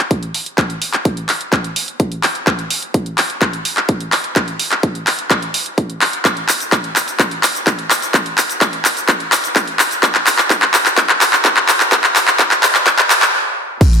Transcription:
0.11 kick, closed hi-hat
0.23 closed hi-hat
0.34 open hi-hat
0.46 closed hi-hat
0.58 kick, clap, closed hi-hat
0.70 closed hi-hat
0.82 open hi-hat
0.93 clap, closed hi-hat
1.05 kick, closed hi-hat
1.17 closed hi-hat
1.29 clap, open hi-hat
1.41 closed hi-hat
1.53 kick, clap, closed hi-hat
1.64 closed hi-hat
1.76 open hi-hat
1.88 closed hi-hat
2.00 kick, closed hi-hat
2.12 closed hi-hat
2.23 clap, open hi-hat
2.35 closed hi-hat
2.47 kick, clap, closed hi-hat
2.59 closed hi-hat
2.71 open hi-hat
2.82 closed hi-hat
2.94 kick, closed hi-hat
3.06 closed hi-hat
3.18 clap, open hi-hat
3.30 closed hi-hat
3.42 kick, clap, closed hi-hat
3.53 closed hi-hat
3.65 open hi-hat
3.77 clap, closed hi-hat
3.89 kick, closed hi-hat
4.00 closed hi-hat
4.12 clap, open hi-hat
4.24 closed hi-hat
4.36 kick, clap, closed hi-hat
4.48 closed hi-hat
4.60 open hi-hat
4.71 clap, closed hi-hat
4.83 kick, closed hi-hat
4.95 closed hi-hat
5.07 clap, open hi-hat
5.19 closed hi-hat
5.31 kick, clap, closed hi-hat
5.42 closed hi-hat
5.54 open hi-hat
5.66 closed hi-hat
5.78 kick, closed hi-hat
5.90 closed hi-hat
6.01 clap, open hi-hat
6.13 closed hi-hat
6.25 kick, clap, closed hi-hat, shaker
6.37 closed hi-hat
6.49 clap, open hi-hat, shaker
6.60 closed hi-hat, shaker
6.72 kick, clap, closed hi-hat, shaker
6.84 closed hi-hat
6.96 clap, open hi-hat, shaker
7.08 closed hi-hat, shaker
7.20 kick, clap, closed hi-hat, shaker
7.31 closed hi-hat
7.43 clap, open hi-hat, shaker
7.55 closed hi-hat, shaker
7.67 kick, clap, closed hi-hat, shaker
7.79 closed hi-hat
7.90 clap, open hi-hat, shaker
8.02 closed hi-hat, shaker
8.14 kick, clap, closed hi-hat, shaker
8.26 closed hi-hat
8.38 clap, open hi-hat, shaker
8.49 closed hi-hat, shaker
8.61 kick, clap, closed hi-hat, shaker
8.73 closed hi-hat
8.85 clap, open hi-hat, shaker
8.97 closed hi-hat, shaker
9.09 kick, clap, closed hi-hat, shaker
9.20 closed hi-hat
9.32 clap, open hi-hat, shaker
9.44 closed hi-hat, shaker
9.56 kick, clap, closed hi-hat, shaker
9.67 closed hi-hat
9.79 clap, open hi-hat, shaker
9.91 closed hi-hat, shaker
10.03 kick, clap, closed hi-hat, shaker
10.15 clap, closed hi-hat
10.27 clap, open hi-hat, shaker
10.38 clap, closed hi-hat, shaker
10.50 kick, clap, closed hi-hat, shaker
10.62 clap, closed hi-hat
10.74 clap, open hi-hat, shaker
10.86 clap, closed hi-hat, shaker
10.97 kick, clap, closed hi-hat, shaker
11.09 clap, closed hi-hat
11.21 clap, open hi-hat, shaker
11.33 clap, shaker
11.45 kick, clap, closed hi-hat, shaker
11.57 clap, closed hi-hat
11.68 clap, open hi-hat, shaker
11.80 clap, closed hi-hat, shaker
11.92 kick, clap, closed hi-hat, shaker
12.04 clap, closed hi-hat, shaker
12.16 clap, open hi-hat, shaker
12.28 clap, closed hi-hat, shaker
12.39 kick, clap, closed hi-hat, shaker
12.51 clap, closed hi-hat, shaker
12.63 clap, open hi-hat, shaker
12.75 clap, shaker
12.86 kick, clap, closed hi-hat, shaker
12.98 clap, closed hi-hat, shaker
13.10 clap, open hi-hat, shaker
13.22 clap, closed hi-hat, shaker
13.81 kick, closed hi-hat, crash, shaker
13.93 closed hi-hat, shaker

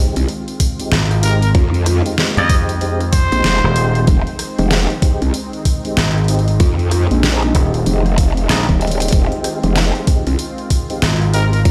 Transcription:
Already playing: D#3 G#3 C4 D#4 F4 G4
0.16 C2, open hi-hat
0.28 open hi-hat
0.48 open hi-hat
0.60 kick, open hi-hat
0.79 G#3 C4 D#4 G4, open hi-hat
0.92 G#1, cross-stick, snare, open hi-hat
1.11 cross-stick, open hi-hat
1.23 G#3 C4 D#4 G4 A#4, open hi-hat
1.42 A#4, open hi-hat
1.55 F2, kick, open hi-hat
1.74 open hi-hat
1.86 cross-stick, open hi-hat
2.06 G#3 C4 D#4 G4, open hi-hat
2.18 G#3 C4 D#4 G4, snare, open hi-hat
2.37 F2 D#5, open hi-hat
2.50 G#3 C4 D#4 G4, kick, open hi-hat
2.69 open hi-hat
2.81 G#3 C4 D#4 G4, open hi-hat
3.00 cross-stick, open hi-hat
3.13 C5, kick, open hi-hat
3.32 A#1 G#3 C4 D#4 G4, open hi-hat
3.44 F1, snare, open hi-hat
3.64 D#1
3.76 G#3 C4 D#4 G4, open hi-hat
3.95 open hi-hat
4.07 F1 D#4, kick, open hi-hat
4.27 open hi-hat
4.39 cross-stick, open hi-hat
4.59 F1 G#3 C4 D#4 G4, open hi-hat
4.71 G#3 C4 D#4 G4, snare, open hi-hat
4.90 open hi-hat
5.02 G#3 C4 D#4 G4, kick, open hi-hat
5.22 C2, open hi-hat
5.34 open hi-hat
5.53 open hi-hat
5.65 kick, open hi-hat
5.85 G#3 C4 D#4 G4, open hi-hat
5.97 G#1, cross-stick, snare, open hi-hat
6.16 cross-stick, open hi-hat
6.24 open hi-hat
6.28 G#3 C4 D#4 G4, open hi-hat
6.35 open hi-hat
6.39 open hi-hat
6.48 open hi-hat
6.60 F2, kick, open hi-hat
6.79 open hi-hat
6.91 cross-stick, open hi-hat
7.11 A#1 G#3 C4 D#4 G4, open hi-hat
7.23 G#3 C4 D#4 G4, snare, open hi-hat
7.43 open hi-hat
7.55 D#1 G#3 C4 D#4 G4, kick, open hi-hat
7.74 open hi-hat
7.86 F1 G#3 C4 D#4 G4, open hi-hat
8.06 cross-stick, open hi-hat
8.18 kick, open hi-hat
8.37 open hi-hat
8.49 A#1 G#3 C4 D#4 G4, snare, open hi-hat
8.69 D#1, kick, open hi-hat
8.81 G#3 C4 D#4 G4, open hi-hat
8.87 open hi-hat
8.91 open hi-hat
9.00 open hi-hat
9.02 open hi-hat
9.08 open hi-hat
9.12 F1 F4, kick, open hi-hat
9.32 open hi-hat
9.44 cross-stick, open hi-hat
9.63 F1 G#3 C4 D#4 G4, open hi-hat
9.76 G#3 C4 D#4 G4, snare, open hi-hat
9.95 open hi-hat
10.07 G#3 C4 D#4 G4, kick, open hi-hat
10.27 C2, open hi-hat
10.39 open hi-hat
10.58 open hi-hat
10.70 kick, open hi-hat
10.90 G#3 C4 D#4 G4, open hi-hat
11.02 G#1, cross-stick, snare, open hi-hat
11.22 cross-stick, open hi-hat
11.34 G#3 C4 D#4 G4 A#4, open hi-hat
11.53 A#4, open hi-hat
11.65 F2, kick, open hi-hat

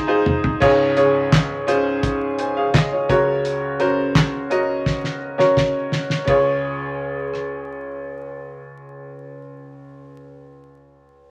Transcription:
Already playing: G#2 D#3 D#4 F4 G#4 C5 D#5
0.07 D#4 F4 G#4 C5
0.26 mid tom
0.44 floor tom
0.60 C#2 G#2 C#4 F4 G#4 C#5, kick, crash
0.96 C#4 F4 G#4 C#5, closed hi-hat
1.32 kick, snare, clap, closed hi-hat
1.67 C#4 F4 G#4 C5, closed hi-hat
2.03 kick, closed hi-hat
2.39 C5 G#5, closed hi-hat
2.57 G#4 F5
2.74 D#5, kick, snare, clap, closed hi-hat
2.92 F4 C#5
3.09 C#2 C#3 C#4 F#4 A#4 C#5, kick, closed hi-hat
3.45 closed hi-hat
3.79 C#4 F#4 A#4 C5, closed hi-hat
4.15 kick, snare, clap, closed hi-hat
4.50 C#4 F#4 A#4 D#5, closed hi-hat
4.86 kick, snare
5.04 snare
5.38 C#4 F#4 A#4 C#5, snare
5.57 kick, snare
5.92 snare
6.10 snare
6.25 C#2 C#4 F4 G#4, kick, ride
6.30 C#5
7.34 cross-stick

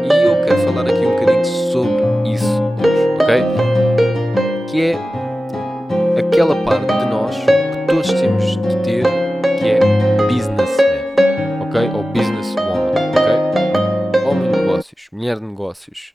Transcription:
Already playing: C3 A#4
0.10 D5
0.26 F3 A#3 D#4
0.47 G2 C5
0.67 F3 A#3 D#4
0.89 A#4
1.04 C4 D#4 G#4
1.24 F3 C5
1.82 G#3 C4 D4
2.02 A#2
2.40 G#3 C4 D4
2.78 D#3 G3 C4 F4
2.84 A#4
3.20 D#5
3.37 G3 C4 F4
3.55 A#2 C5
3.75 G3 C4 F4
3.98 A#4
4.15 D4 F4 A#4
4.33 G3 C5
4.93 A#3 E4 G#4
5.13 C3
5.53 A#3 E4 G#4
5.90 F3 G#3 D#4 G4
6.32 A#4
6.50 G#3 D#4 G4
6.69 C3 C5
6.88 G#3 D#4 G4 D#5
7.27 A#3 C#4 F#4
7.47 D#3 C#5
7.88 C5
8.04 F#3 C4 F4
8.09 A#4
8.24 G#2
8.63 F#3 C4 F4
9.01 C#3 F3 C4 D#4 C5
9.44 C#5
9.61 F3 C4 D#4
9.80 G#2 C5
10.00 F3 C4 D#4
10.19 G#4
10.39 C#4 G#4
10.58 A#3 C5
10.79 C#5
11.17 G3 C#4 C#5
11.37 D#3
11.75 G3 C#4 E4
12.15 G#3 C4 F4 A#4
12.19 C5
12.57 D#5
12.74 C4 F4 A#4
12.93 D#3 F5
13.13 C4 F4 A#4 D#5
13.52 F#3 C4 F4 F5
13.71 G#2 D#5
14.14 C5
14.30 F#3 C4 F4
14.50 D#3 A#4

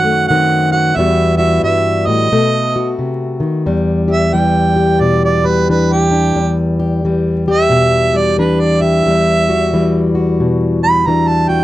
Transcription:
Already playing: F#2 D#3 C4 F#4 F#5
0.04 A3
0.28 D#3 C4 F#5
0.72 F#4 F#5
0.96 E2 E3 G3 B3 F#4 E5
1.37 F#4 E5
1.63 G2 E5
2.07 A2 D#5
2.32 B2 A3
2.76 F#4
2.99 C3
3.40 D#3
3.66 E2 G3
4.08 G4 E5
4.33 E3 G3 G5
4.76 G4
5.00 B2 D5
5.25 D5
5.44 G3 B4
5.69 E3 D4 B4
5.92 G4
6.11 D4
6.35 E2 G3
6.80 G4
7.05 E3 G3
7.48 G4 E5
7.70 B2
8.13 G3 D5
8.38 E3 D4 B4
8.60 D5
8.82 G4 E5
9.06 E2 G3
9.49 F#4
9.73 E3 G3
10.15 F#4
10.40 B2
10.83 G3 B5
11.07 E3 D4 A#5
11.28 A5
11.48 F#4 G5

